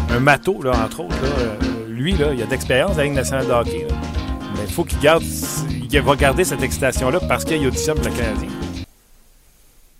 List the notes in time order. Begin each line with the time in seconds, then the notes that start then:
0.08 F2 C3 D#3 F3 C4 D#4 F4 G#4, kick, snare, high conga, shekere
0.71 F2 C3 D#3 F3 C4 D#4 F4 G#4, kick, snare, high conga, shekere
1.09 F2 C3 D#3 F3 C4 D#4 F4 G#4, kick, snare, high conga, shekere
1.22 F2 C3 D#3 F3 C4 D#4 F4 G#4, kick, snare, high conga, shekere
1.34 F2 C3 D#3 F3 C4 D#4 F4 G#4, kick, snare, high conga
1.38 shekere
1.60 F2 C3 D#3 F3 C4 D#4 F4 G#4, kick, snare, high conga, shekere
2.11 D#2 F3 F#3 A#3 C#4 F4, kick, closed hi-hat, shekere
2.25 kick
2.37 C#3 A#3 C#4 F4, muted clean electric guitar stroke, muted fingered electric bass stroke, snare, closed hi-hat, shekere
2.50 D#2 F3, snare, closed hi-hat
2.62 closed hi-hat, shekere
2.75 D#3, closed hi-hat
2.88 D#2 F#3 A#3 C#4 F4 D#5, kick, open hi-hat, shekere
3.02 D#3 C#5
3.13 D#2 D#5, closed hi-hat, shekere
3.28 C#5
3.40 F#3 A#3 C#4 F4 A#4, snare, closed hi-hat, shekere
3.53 D#2 G#4
3.64 C3 A#4, closed hi-hat, shekere
3.77 C#3, closed hi-hat
3.89 D#2 F#3 A#3 C#4 F4, kick, closed hi-hat, shekere
4.02 F3, snare, closed hi-hat
4.14 F2 D#3 G#3 C4 D#4 F4, kick, closed hi-hat, shekere
4.27 kick, closed hi-hat
4.40 C3 D#3 G#3 C4 F4, closed hi-hat, shekere
4.54 F2 F3, snare
4.66 closed hi-hat, shekere
4.79 D#3, closed hi-hat
4.91 F2 D#3 G#3 C4 F4, kick, snare, open hi-hat, shekere
5.05 D#3, closed hi-hat
5.16 D#2 G#3 C4 D#4, closed hi-hat, shekere
5.31 closed hi-hat
5.42 C#3 D#3 G#3 C4 F4, snare, closed hi-hat, shekere
5.56 D#3, snare, closed hi-hat
5.68 C3, closed hi-hat, shekere
5.81 C#3, muted fingered electric bass stroke
5.93 D#2 D#3 G#3 C4 F4, kick, closed hi-hat, shekere
6.06 F3, snare
6.19 D#2 F3 F#3 A#3 C#4 F4, kick, closed hi-hat, shekere
6.33 kick
6.45 C#3 F#3 A#3 C#4 F4, muted fingered electric bass stroke, snare, closed hi-hat, shekere
6.58 D#2 F3, snare, closed hi-hat
6.70 snare, closed hi-hat, shekere
6.83 D#3, closed hi-hat
6.95 D#2 F#3 A#3 C#4 F4 D#5, kick, open hi-hat, shekere
7.09 D#3 C#5, snare
7.20 D#2 D#5, closed hi-hat, shekere
7.36 C#5
7.45 C#3 F#3 A#3 C#4 F4 A#4, snare, closed hi-hat, shekere
7.60 D#2 G#4, snare
7.71 C3, snare, closed hi-hat, shekere
7.75 A#4
7.84 C#3, snare, closed hi-hat
7.96 D#2 F#3 A#3 C#4 D#4 F4, kick, closed hi-hat, shekere
8.09 F3 A#3 C#4 F4, snare, closed hi-hat
8.21 F2 D#3 G#3 C4 D#4 F4, kick, closed hi-hat, shekere
8.35 kick, closed hi-hat
8.47 C3 D#3 G#3 C4 F4, closed hi-hat, shekere
8.61 F2 F3, snare
8.73 closed hi-hat, shekere